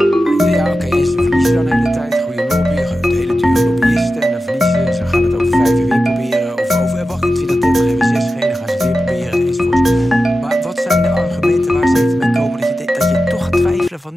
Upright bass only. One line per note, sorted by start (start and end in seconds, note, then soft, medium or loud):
0.00 0.28 G1 medium
0.40 0.71 F1 medium
0.80 1.10 F1 medium
1.19 1.29 F1 medium
1.32 1.42 F1 medium
1.45 1.65 A#1 loud
1.71 1.92 A#1 medium
2.50 2.81 F1 medium
2.91 3.21 F1 medium
3.29 3.40 F1 medium
3.43 3.53 F1 loud
3.56 3.76 A#1 loud
3.82 4.03 A#1 medium
4.61 4.92 F1 medium
5.01 5.31 F1 medium
5.40 5.50 F1 loud
5.53 5.63 A1 loud
5.66 5.86 A#1 loud
5.92 6.12 A#1 medium
6.70 7.01 F1 medium
7.10 7.40 F1 medium
7.49 7.60 F1 medium
7.63 7.73 F1 medium
7.76 7.96 A#1 loud
8.02 8.22 A#1 medium
8.81 9.12 F1 medium
9.21 9.51 F1 medium
9.60 9.70 F1 medium
9.74 9.83 F1 medium
9.86 10.06 A#1 loud
10.13 10.33 A#1 medium
10.91 11.22 F1 medium
11.31 11.61 F1 medium
11.70 11.80 F1 medium
11.84 11.93 F1 medium
11.96 12.16 A#1 loud
12.22 12.42 A#1 medium
13.01 13.31 F1 medium
13.41 13.71 F1 loud
13.80 13.88 F1 medium